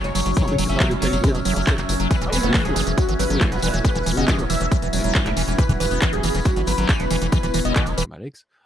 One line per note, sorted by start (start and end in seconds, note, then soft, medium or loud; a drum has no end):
0.00 8.07 F#3 medium
0.00 3.75 C#4 medium
0.00 8.07 C#4 medium
0.00 3.07 F#4 medium
0.00 8.07 E5 medium
0.00 3.45 C#6 medium
0.04 0.12 F#1 medium
0.04 0.10 G#3 loud
0.04 0.23 C#5 medium
0.04 closed hi-hat medium
0.04 tambourine soft
0.15 0.23 F#1 loud
0.15 0.21 F#3 loud
0.15 open hi-hat loud
0.15 tambourine medium
0.26 0.34 F#1 loud
0.26 0.31 F#3 medium
0.26 closed hi-hat medium
0.37 0.42 F#3 loud
0.37 0.56 C#5 loud
0.37 kick loud
0.37 closed hi-hat medium
0.37 tambourine medium
0.47 0.55 F#1 medium
0.47 0.53 F#3 medium
0.47 closed hi-hat soft
0.47 tambourine soft
0.58 0.66 F#1 loud
0.58 0.64 F#3 loud
0.58 open hi-hat loud
0.58 tambourine loud
0.69 0.77 F#1 medium
0.69 0.78 C#4 medium
0.69 0.89 E5 loud
0.69 closed hi-hat medium
0.69 tambourine soft
0.80 0.93 F#3 loud
0.80 kick loud
0.80 clap loud
0.80 closed hi-hat medium
0.80 tambourine medium
0.91 0.99 F#1 medium
0.91 0.97 G#3 loud
0.91 closed hi-hat medium
0.91 tambourine soft
1.02 1.10 F#1 loud
1.02 1.08 F#3 loud
1.02 1.21 C#5 loud
1.02 open hi-hat loud
1.02 tambourine medium
1.13 1.20 F#1 medium
1.13 1.18 F#3 medium
1.13 closed hi-hat medium
1.13 tambourine soft
1.24 1.29 G#3 medium
1.24 kick loud
1.24 closed hi-hat medium
1.24 tambourine medium
1.35 1.42 F#1 medium
1.35 1.40 F#3 medium
1.35 closed hi-hat medium
1.35 tambourine soft
1.45 1.53 F#1 loud
1.45 1.54 F#3 loud
1.45 open hi-hat loud
1.45 tambourine medium
1.56 1.64 F#1 medium
1.56 1.62 F#3 medium
1.56 closed hi-hat medium
1.56 tambourine soft
1.67 1.71 C#4 medium
1.67 kick loud
1.67 clap loud
1.67 closed hi-hat medium
1.67 tambourine medium
1.78 1.86 F#1 medium
1.78 1.81 E3 medium
1.78 clap soft
1.78 closed hi-hat medium
1.78 tambourine soft
1.89 1.97 F#1 loud
1.89 1.95 F#3 medium
1.89 open hi-hat loud
1.89 tambourine loud
2.00 2.07 F#1 loud
2.00 2.08 F#3 medium
2.00 closed hi-hat medium
2.00 tambourine soft
2.11 2.16 E3 loud
2.11 8.07 B3 medium
2.11 2.24 B4 loud
2.11 kick loud
2.11 closed hi-hat medium
2.11 tambourine medium
2.21 2.29 E1 medium
2.21 2.25 E3 loud
2.21 closed hi-hat soft
2.21 tambourine soft
2.32 2.40 E1 loud
2.32 2.38 E3 loud
2.32 8.07 E4 medium
2.32 2.52 B4 medium
2.32 open hi-hat loud
2.32 tambourine loud
2.43 2.51 E1 medium
2.43 2.52 B3 medium
2.43 2.54 B3 medium
2.43 closed hi-hat soft
2.43 tambourine soft
2.54 2.67 E3 loud
2.54 kick loud
2.54 clap loud
2.54 closed hi-hat medium
2.54 tambourine soft
2.65 2.73 E1 medium
2.65 2.71 F#3 loud
2.65 2.84 G#4 loud
2.65 closed hi-hat medium
2.65 tambourine soft
2.76 2.84 F#1 loud
2.76 2.81 E3 loud
2.76 2.87 C#4 loud
2.76 open hi-hat medium
2.76 tambourine loud
2.87 2.94 E1 medium
2.87 2.92 E3 medium
2.87 closed hi-hat medium
2.87 tambourine soft
2.98 3.03 F#3 medium
2.98 3.10 F#4 medium
2.98 8.07 B5 medium
2.98 kick loud
2.98 closed hi-hat medium
2.98 tambourine soft
3.09 3.16 G#1 medium
3.09 3.14 E3 medium
3.09 closed hi-hat soft
3.09 tambourine soft
3.19 3.27 G#1 loud
3.19 3.25 F#3 medium
3.19 3.39 B4 loud
3.19 open hi-hat loud
3.19 tambourine medium
3.30 3.38 G#1 medium
3.30 3.43 F#3 medium
3.30 closed hi-hat medium
3.30 tambourine soft
3.41 3.53 E3 medium
3.41 kick loud
3.41 clap loud
3.41 closed hi-hat medium
3.41 tambourine medium
3.52 3.60 E1 medium
3.52 3.58 F#3 loud
3.52 3.63 F#4 medium
3.52 3.71 B4 medium
3.52 closed hi-hat medium
3.52 tambourine soft
3.62 3.70 E1 loud
3.62 3.68 E3 loud
3.62 open hi-hat loud
3.62 tambourine loud
3.74 3.81 E1 medium
3.74 3.79 E3 medium
3.74 closed hi-hat medium
3.74 tambourine soft
3.85 3.90 E3 loud
3.85 4.04 B4 loud
3.85 kick loud
3.85 closed hi-hat medium
3.85 tambourine medium
3.95 4.03 E1 medium
3.95 3.99 E3 loud
3.95 closed hi-hat medium
3.95 tambourine soft
4.06 4.14 E1 loud
4.06 4.12 E3 loud
4.06 open hi-hat loud
4.06 tambourine medium
4.17 4.25 E1 loud
4.17 4.26 B3 medium
4.17 4.24 F#4 medium
4.17 4.36 D#5 loud
4.17 closed hi-hat medium
4.17 tambourine soft
4.28 4.41 E3 loud
4.28 4.35 F#4 medium
4.28 kick loud
4.28 clap loud
4.28 closed hi-hat medium
4.28 tambourine medium
4.39 4.47 E1 medium
4.39 4.45 F#3 loud
4.39 closed hi-hat medium
4.39 tambourine soft
4.50 4.57 E1 loud
4.50 4.55 E3 loud
4.50 4.69 E5 loud
4.50 open hi-hat medium
4.50 tambourine loud
4.60 4.68 E1 medium
4.60 4.66 E3 medium
4.60 closed hi-hat medium
4.60 tambourine soft
4.72 4.77 F#3 medium
4.72 kick loud
4.72 closed hi-hat medium
4.72 tambourine medium
4.82 4.90 E1 medium
4.82 4.88 E3 medium
4.82 closed hi-hat medium
4.82 tambourine soft
4.93 5.01 E1 loud
4.93 4.99 F#3 medium
4.93 open hi-hat loud
4.93 tambourine medium
5.04 5.12 E1 medium
5.04 5.17 F#3 medium
5.04 closed hi-hat medium
5.04 tambourine soft
5.15 5.27 E3 medium
5.15 kick loud
5.15 clap loud
5.15 closed hi-hat medium
5.15 tambourine medium
5.26 5.34 E1 medium
5.26 5.31 F#3 loud
5.26 clap soft
5.26 closed hi-hat medium
5.26 tambourine soft
5.37 5.44 E1 loud
5.37 5.42 E3 loud
5.37 open hi-hat medium
5.37 tambourine medium
5.48 5.55 E1 medium
5.48 5.53 E3 medium
5.48 closed hi-hat medium
5.48 tambourine soft
5.58 5.64 E3 loud
5.58 5.71 B4 loud
5.58 kick loud
5.58 closed hi-hat medium
5.58 tambourine soft
5.69 5.77 E1 medium
5.69 5.73 E3 loud
5.69 closed hi-hat medium
5.69 tambourine soft
5.80 5.88 E1 loud
5.80 5.86 E3 loud
5.80 5.99 B4 loud
5.80 open hi-hat loud
5.80 tambourine medium
5.91 5.99 E1 medium
5.91 6.00 B3 medium
5.91 closed hi-hat medium
5.91 tambourine soft
6.01 6.14 E3 loud
6.01 kick loud
6.01 clap loud
6.01 closed hi-hat medium
6.01 tambourine medium
6.13 6.20 E1 medium
6.13 6.18 F#3 loud
6.13 6.32 G#4 medium
6.13 closed hi-hat medium
6.13 tambourine soft
6.23 6.31 F#1 loud
6.23 6.29 E3 loud
6.23 open hi-hat medium
6.23 tambourine medium
6.35 6.42 E1 medium
6.35 6.40 E3 medium
6.35 closed hi-hat medium
6.35 tambourine soft
6.45 6.51 F#3 medium
6.45 6.58 F#4 loud
6.45 kick loud
6.45 closed hi-hat medium
6.45 tambourine medium
6.56 6.64 G#1 medium
6.56 6.62 E3 medium
6.56 closed hi-hat medium
6.56 tambourine soft
6.67 6.75 G#1 medium
6.67 6.73 F#3 medium
6.67 6.86 B4 loud
6.67 open hi-hat loud
6.67 tambourine medium
6.78 6.86 G#1 medium
6.78 6.90 F#3 medium
6.78 closed hi-hat medium
6.78 tambourine soft
6.89 7.01 E3 medium
6.89 kick loud
6.89 clap loud
6.89 closed hi-hat medium
6.89 tambourine soft
6.99 7.07 E1 medium
6.99 7.05 F#3 loud
6.99 7.19 B4 medium
6.99 closed hi-hat medium
6.99 tambourine soft
7.10 7.18 E1 loud
7.10 7.16 E3 loud
7.10 open hi-hat medium
7.10 tambourine loud
7.22 7.29 E1 medium
7.22 7.27 E3 medium
7.22 closed hi-hat medium
7.22 tambourine soft
7.32 7.38 E3 loud
7.32 7.52 B4 loud
7.32 kick loud
7.32 closed hi-hat medium
7.32 tambourine medium
7.43 7.51 E1 medium
7.43 7.47 E3 loud
7.43 closed hi-hat medium
7.43 tambourine soft
7.54 7.62 E1 loud
7.54 7.60 E3 loud
7.54 open hi-hat loud
7.54 tambourine medium
7.65 7.73 E1 medium
7.65 7.73 B3 medium
7.65 7.84 D#5 loud
7.65 closed hi-hat medium
7.65 tambourine soft
7.76 7.88 E3 loud
7.76 kick loud
7.76 clap loud
7.76 closed hi-hat medium
7.76 tambourine medium
7.86 7.94 E1 medium
7.86 7.92 F#3 loud
7.86 closed hi-hat medium
7.86 tambourine soft
7.98 8.05 E1 loud
7.98 8.03 E3 loud
7.98 8.07 B4 loud
7.98 open hi-hat medium
7.98 tambourine medium